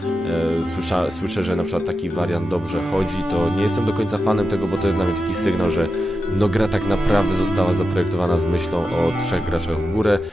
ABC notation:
X:1
M:7/8
L:1/16
Q:1/4=102
K:Ador
V:1 name="Celesta"
g8- g2 z4 | z8 f6- | f2 z2 g b3 c6- | c2 z12 |
z6 g8 |]
V:2 name="Marimba"
G4 E2 E2 E2 G2 G2 | F4 D2 D2 D2 F2 F2 | G4 E2 E2 E2 G2 G2 | F4 D2 D2 D2 F2 F2 |
G4 E2 E2 E2 G2 G2 |]
V:3 name="Viola"
C12 z2 | D12- D2 | E12- E2 | E12- E2 |
D12 z2 |]
V:4 name="Cello" clef=bass
A,,4 E,,4 A,,6 | G,,4 D,4 G,,6 | A,,4 E,,4 A,,6 | G,,4 D,4 G,,6 |
E,,4 B,,4 E,,6 |]